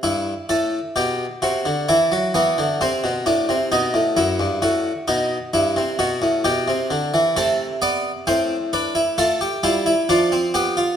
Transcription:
<<
  \new Staff \with { instrumentName = "Harpsichord" } { \time 4/4 \key e \phrygian \tempo 4 = 66 << { r1 | r1 | a'8 d''8 c''8 b'8 a'8 e'8 f'8 g'8 | } \\ { e'8 a'8 g'8 fis'8 e'8 b8 c'8 d'8 | dis'8 e'8 fis'8 dis'8 e'8 fis'8 g'4 | a8 b8 c'8 d'16 e'16 f'16 g'16 f'16 e'16 d'16 c'16 b16 f'16 | } >> }
  \new Staff \with { instrumentName = "Harpsichord" } { \clef bass \time 4/4 \key e \phrygian g,8 a,8 b,8 c16 d16 e16 fis16 e16 d16 c16 b,16 a,16 c16 | b,16 a,16 fis,16 g,16 a,8 b,8 g,16 c16 b,16 a,16 b,16 c16 d16 e16 | c4 a,4 a8 g8 f4 | }
>>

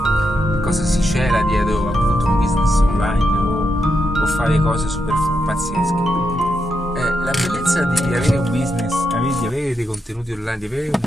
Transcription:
<<
  \new Staff \with { instrumentName = "Celesta" } { \time 3/4 \key bes \dorian \tempo 4 = 95 f'''4 r4 c'''4 | d'''8 bes''8 d'''4 d'''4 | ees'''8 f'''8 ees'''4 c'''4 | bes''8 des'''8 c'''8 ees'''8 f'''8. ees'''16 |
f'''4 r4 des'''4 | }
  \new Staff \with { instrumentName = "Pipe organ" } { \time 3/4 \key bes \dorian <f' c''>2. | <d' bes'>2. | <ees' bes'>2. | <c' aes'>2. |
<des' bes'>2. | }
  \new Staff \with { instrumentName = "Pipe organ" } { \clef bass \time 3/4 \key bes \dorian aes2.~ | aes2.~ | aes4 g2 | f2.~ |
f2. | }
  \new Staff \with { instrumentName = "Harp" } { \time 3/4 \key bes \dorian aes,8 ees8 f8 c'4. | bes,8 f8 d'8 f'4. | ees8 bes8 ees8 bes8 g'8 bes'8 | f8 c'8 f'8 aes'4. |
f8 des'8 des''8 f''4. | }
>>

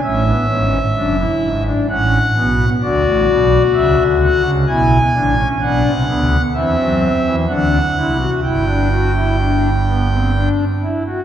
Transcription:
<<
  \new Staff \with { instrumentName = "Pipe organ" } { \time 3/4 \key b \minor \tempo 4 = 64 << { e''2 fis''4 | d''4 e''8 fis''8 gis''4 | \key g \major fis''4 e''4 fis''4 | g''2~ g''8 r8 | } \\ { cis'16 b16 cis'8 d'16 e'8 d'16 cis'8 b8 | fis'2 e'8 d'16 cis'16 | d'8 b8 c'4 d'8 e'16 fis'16 | e'16 d'16 fis'16 e'16 d'8 b16 c'16 d'8 e'16 fis'16 | } >> }
  \new Staff \with { instrumentName = "Pipe organ" } { \clef bass \time 3/4 \key b \minor <a,, a,>8 <gis,, gis,>8 <fis,, fis,>8 <gis,, gis,>8 <a,, a,>8 <b,, b,>8 | <d, d>16 <a,, a,>16 <b,, b,>8 <cis, cis>16 <d, d>8 <cis, cis>16 <b,, b,>8 <a,, a,>8 | \key g \major <b,, b,>16 <c, c>16 <d, d>8 <e, e>16 <fis, fis>8 <e, e>16 <d, d>8 <c, c>8 | <g,, g,>2~ <g,, g,>8 r8 | }
>>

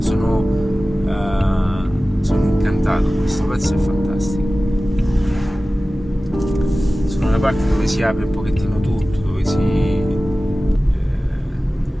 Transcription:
<<
  \new Staff \with { instrumentName = "Tine electric piano" } { \time 4/4 \key g \major \tempo 4 = 67 <g b d' e' a'>2~ <g b d' e' a'>8 <g b d' e' a'>4. | <g bes d' ees' bes'>2. <g bes d' ees' g'>4 | <g b d' e' a'>2~ <g b d' e' a'>8 <g b d' e' a'>4. | }
  \new Staff \with { instrumentName = "Fretless electric bass" } { \clef bass \time 4/4 \key g \major g,,8 r4 g,8 g,,2 | ees,8 r4 bes,,8 r2 | g,,8 r4 g,8 g,,2 | }
>>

